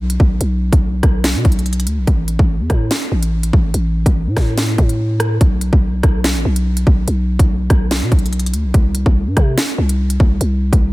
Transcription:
Already playing: 808-style bass B1
0.10 closed hi-hat
0.20 808-style bass B1, kick
0.41 808-style bass B1, closed hi-hat
0.73 808-style bass B1, kick, closed hi-hat
1.03 808-style bass B1, kick, cross-stick, closed hi-hat
1.24 snare, closed hi-hat
1.35 808-style bass B2
1.45 808-style bass B1, kick, closed hi-hat
1.52 closed hi-hat
1.59 closed hi-hat
1.66 closed hi-hat
1.73 closed hi-hat
1.80 closed hi-hat
1.87 808-style bass D2, closed hi-hat
1.98 808-style bass B1
2.07 808-style bass A1, kick, closed hi-hat
2.28 closed hi-hat
2.39 808-style bass A1, kick
2.60 808-style bass E2
2.70 808-style bass A2, kick, cross-stick, closed hi-hat
2.91 snare, closed hi-hat
3.12 808-style bass A1
3.23 closed hi-hat
3.43 closed hi-hat
3.53 808-style bass A1, kick
3.74 808-style bass A1, closed hi-hat
4.06 808-style bass A1, kick, closed hi-hat
4.27 808-style bass A2
4.37 808-style bass A2, kick, cross-stick, snare, closed hi-hat
4.58 snare, closed hi-hat
4.78 808-style bass A2, kick, closed hi-hat
4.89 closed hi-hat
5.20 cross-stick, closed hi-hat
5.41 808-style bass B1, kick, closed hi-hat
5.61 closed hi-hat
5.73 808-style bass B1, kick
6.03 808-style bass B1, kick, cross-stick, closed hi-hat
6.24 snare, closed hi-hat
6.35 808-style bass A1
6.45 808-style bass B1
6.56 closed hi-hat
6.77 closed hi-hat
6.87 808-style bass B1, kick
7.08 808-style bass B1, closed hi-hat
7.39 808-style bass B1, kick, closed hi-hat
7.70 808-style bass B1, kick, cross-stick, closed hi-hat
7.91 snare, closed hi-hat
8.02 808-style bass B2
8.12 808-style bass B1, kick, closed hi-hat
8.19 closed hi-hat
8.26 closed hi-hat
8.33 closed hi-hat
8.39 closed hi-hat
8.46 closed hi-hat
8.53 808-style bass D2, closed hi-hat
8.65 808-style bass B1
8.74 808-style bass C2, kick, closed hi-hat
8.95 closed hi-hat
9.06 808-style bass C2, kick
9.27 808-style bass G2
9.37 808-style bass C3, kick, cross-stick, closed hi-hat
9.58 snare, closed hi-hat
9.78 808-style bass C2
9.89 closed hi-hat
10.10 closed hi-hat
10.20 808-style bass C2, kick
10.41 808-style bass C2, closed hi-hat
10.73 808-style bass C2, kick, closed hi-hat

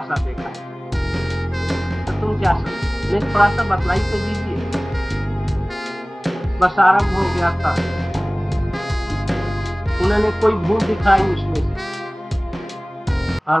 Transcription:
Already playing: string section C3 G#3 F4
0.16 kick, closed hi-hat
0.38 snare
0.55 closed hi-hat
0.92 fingered electric bass F1, string section A#3 G#4, muted trumpet A#4, kick, closed hi-hat
1.14 snare
1.30 closed hi-hat
1.53 muted trumpet C5
1.69 snare, closed hi-hat
1.91 snare
2.07 fingered electric bass G1, snare, closed hi-hat
2.44 kick, closed hi-hat
2.66 muted trumpet A#4, snare
2.82 kick, closed hi-hat
3.03 fingered electric bass G1, closed hi-hat
3.20 muted trumpet A#4, snare, closed hi-hat
3.58 fingered electric bass F1, closed hi-hat
3.78 muted trumpet C5, kick
3.96 kick, closed hi-hat
4.35 closed hi-hat
4.56 snare
4.72 snare, closed hi-hat
4.92 muted trumpet A#4, kick
5.10 fingered electric bass G1, closed hi-hat
5.48 kick, closed hi-hat
5.70 muted trumpet F4
5.86 closed hi-hat
6.24 snare, closed hi-hat
6.44 kick
6.62 closed hi-hat
6.99 fingered electric bass F1, string section G#3 F4, muted trumpet G#4, kick, closed hi-hat
7.21 snare
7.38 closed hi-hat
7.59 muted trumpet C5
7.76 snare, closed hi-hat
7.98 snare
8.14 fingered electric bass G1, snare, closed hi-hat
8.51 kick, closed hi-hat
8.73 muted trumpet G#4, snare
8.90 kick, closed hi-hat
9.10 fingered electric bass G1, closed hi-hat
9.28 muted trumpet G#4, snare, closed hi-hat
9.66 fingered electric bass F1, closed hi-hat
9.86 muted trumpet A#4, kick
10.03 kick, closed hi-hat
10.41 closed hi-hat
10.63 snare
10.80 snare, closed hi-hat
11.00 muted trumpet G#4, kick
11.18 fingered electric bass G1, snare, closed hi-hat
11.55 kick, closed hi-hat
11.77 muted trumpet G4
11.93 closed hi-hat
12.31 kick, closed hi-hat
12.53 snare
12.69 closed hi-hat
13.07 fingered electric bass F1, string section A#2 G#3 C4, muted trumpet A#4, kick, closed hi-hat
13.29 snare

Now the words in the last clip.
सा देखा है। तो तुम क्या समझे? नहीं, थोड़ा सा बतलाई तो दीजिए। बस आरंभ हो गया तर्क। उन्होंने कोई भूल दिखाई उसमें से। और